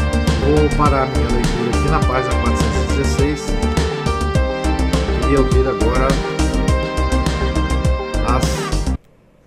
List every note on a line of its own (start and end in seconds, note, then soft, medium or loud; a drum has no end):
0.00 4.31 D3 medium
0.00 4.31 G3 medium
0.00 1.70 A#3 medium
0.00 4.31 A#3 medium
0.00 1.70 D4 medium
0.00 1.70 G4 medium
0.00 8.96 G4 medium
0.00 0.58 C5 loud
0.00 1.70 D5 medium
0.13 0.23 D2 medium
0.13 0.25 A#3 medium
0.13 closed hi-hat medium
0.27 0.38 D2 loud
0.27 0.40 A#4 medium
0.27 snare loud
0.27 closed hi-hat medium
0.42 0.52 D2 medium
0.42 0.56 G4 medium
0.56 0.67 D2 medium
0.56 0.64 D4 loud
0.56 0.83 A#4 loud
0.56 0.84 A#4 loud
0.56 closed hi-hat medium
0.71 0.82 D1 medium
0.71 0.83 A#3 medium
0.71 closed hi-hat medium
0.85 0.96 D2 loud
0.85 1.76 A4 loud
0.85 1.72 A4 loud
0.85 0.98 A#4 medium
0.85 kick loud
0.85 closed hi-hat medium
1.00 1.12 G4 loud
1.15 1.25 D2 loud
1.15 1.22 D4 loud
1.15 closed hi-hat medium
1.29 1.40 D1 medium
1.29 1.37 A#3 medium
1.29 closed hi-hat medium
1.44 1.54 D1 loud
1.44 1.56 A#4 loud
1.44 snare loud
1.44 closed hi-hat medium
1.59 1.66 G4 medium
1.73 1.83 D2 loud
1.73 1.99 A#3 medium
1.73 1.99 D4 medium
1.73 1.80 D4 medium
1.73 2.03 G4 medium
1.73 1.99 G4 medium
1.73 1.99 A#4 medium
1.73 open hi-hat medium
1.88 1.98 A1 medium
1.88 2.00 A#3 medium
1.88 closed hi-hat medium
2.02 2.13 D2 loud
2.02 4.03 A#3 medium
2.02 4.03 D4 medium
2.02 4.03 G4 medium
2.02 2.14 A#4 medium
2.02 2.32 D5 loud
2.02 2.31 D5 loud
2.02 4.03 D5 medium
2.02 kick loud
2.02 closed hi-hat medium
2.17 2.31 G4 loud
2.31 2.42 D2 loud
2.31 2.39 D4 loud
2.31 2.91 C5 loud
2.31 closed hi-hat medium
2.46 2.56 D2 medium
2.46 2.58 A#3 medium
2.46 closed hi-hat medium
2.60 2.71 D2 loud
2.60 2.73 A#4 medium
2.60 snare loud
2.60 closed hi-hat medium
2.75 2.85 D2 medium
2.75 2.87 G4 loud
2.89 3.00 D2 medium
2.89 2.97 D4 loud
2.89 3.19 A#4 loud
2.89 3.18 A#4 medium
2.89 closed hi-hat medium
3.04 3.14 D2 medium
3.04 3.11 A#3 medium
3.04 closed hi-hat medium
3.19 3.29 D2 loud
3.19 4.02 A4 loud
3.19 3.31 A#4 loud
3.19 kick loud
3.19 closed hi-hat medium
3.33 3.41 G4 medium
3.48 3.58 D1 loud
3.48 3.55 D4 medium
3.48 closed hi-hat medium
3.62 3.73 D2 medium
3.62 3.75 A#3 medium
3.62 closed hi-hat medium
3.77 3.87 D2 loud
3.77 3.89 A#4 medium
3.77 snare loud
3.77 closed hi-hat medium
3.91 4.05 G4 loud
4.06 4.16 D2 loud
4.06 4.15 A#3 medium
4.06 4.13 D4 loud
4.06 4.15 D4 medium
4.06 4.33 G4 medium
4.06 4.15 G4 medium
4.06 4.33 G4 medium
4.06 4.15 A#4 medium
4.06 kick medium
4.06 open hi-hat medium
4.21 4.31 D2 medium
4.21 4.33 A#3 medium
4.21 closed hi-hat medium
4.35 4.46 C2 loud
4.35 8.96 D#3 medium
4.35 8.96 G3 medium
4.35 6.66 C4 medium
4.35 6.36 C4 medium
4.35 6.36 D#4 medium
4.35 6.36 G4 medium
4.35 4.65 C5 loud
4.35 4.47 C5 medium
4.35 6.36 C5 medium
4.35 4.65 C5 loud
4.35 kick loud
4.35 closed hi-hat medium
4.50 4.62 G4 medium
4.64 4.75 C2 loud
4.64 4.72 D#4 loud
4.64 5.24 A4 loud
4.64 5.22 A4 medium
4.64 closed hi-hat medium
4.79 4.89 C2 medium
4.79 4.86 C4 medium
4.79 closed hi-hat medium
4.93 5.04 C2 loud
4.93 5.06 C5 loud
4.93 snare loud
4.93 closed hi-hat medium
5.08 5.18 C2 medium
5.08 5.15 G4 medium
5.22 5.33 C2 medium
5.22 5.30 D#4 medium
5.22 5.80 G4 medium
5.22 5.83 G4 loud
5.22 closed hi-hat medium
5.37 5.48 G1 medium
5.37 5.49 C4 medium
5.37 closed hi-hat medium
5.51 5.62 C2 loud
5.51 5.64 C5 medium
5.51 kick loud
5.51 closed hi-hat medium
5.66 5.80 G4 loud
5.81 5.91 C2 loud
5.81 5.88 D#4 loud
5.81 6.71 A#4 loud
5.81 closed hi-hat medium
5.95 6.06 G1 medium
5.95 6.08 C4 medium
5.95 closed hi-hat medium
6.10 6.20 G1 loud
6.10 6.22 C5 medium
6.10 snare loud
6.10 closed hi-hat medium
6.24 6.37 G4 loud
6.39 6.49 C2 medium
6.39 6.65 C4 medium
6.39 6.46 D#4 loud
6.39 6.65 D#4 medium
6.39 6.65 G4 medium
6.39 6.65 C5 medium
6.39 open hi-hat medium
6.54 6.64 G1 medium
6.54 6.61 C4 medium
6.54 closed hi-hat medium
6.68 6.79 C2 medium
6.68 8.96 A#3 medium
6.68 8.69 C4 medium
6.68 8.69 D#4 medium
6.68 8.69 G4 medium
6.68 8.68 C5 loud
6.68 6.80 C5 loud
6.68 8.69 C5 medium
6.68 8.68 C5 loud
6.68 kick loud
6.68 closed hi-hat loud
6.83 6.90 G4 medium
6.83 snare soft
6.97 7.08 C2 medium
6.97 7.05 D#4 medium
6.97 closed hi-hat medium
7.12 7.22 C2 medium
7.12 7.24 C4 medium
7.12 closed hi-hat medium
7.26 7.37 C2 loud
7.26 7.39 C5 medium
7.26 snare loud
7.26 closed hi-hat medium
7.41 7.51 C2 medium
7.41 7.55 G4 loud
7.55 7.66 C2 medium
7.55 7.63 D#4 loud
7.55 closed hi-hat medium
7.70 7.81 C2 medium
7.70 7.82 C4 medium
7.70 closed hi-hat medium
7.85 7.95 C2 loud
7.85 7.97 C5 medium
7.85 kick loud
7.85 closed hi-hat medium
7.99 8.11 G4 loud
8.14 8.24 G1 loud
8.14 8.21 D#4 loud
8.14 closed hi-hat medium
8.28 8.39 C2 medium
8.28 8.36 C4 medium
8.28 closed hi-hat medium
8.43 8.53 C2 loud
8.43 8.55 C5 loud
8.43 snare loud
8.43 closed hi-hat loud
8.57 8.65 G4 medium
8.72 8.82 G1 loud
8.72 8.79 D#4 medium
8.72 open hi-hat medium
8.87 8.96 C2 medium
8.87 8.96 C4 medium
8.87 closed hi-hat medium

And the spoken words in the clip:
Eu vou parar a minha leitura aqui na página 416 e queria ouvir agora as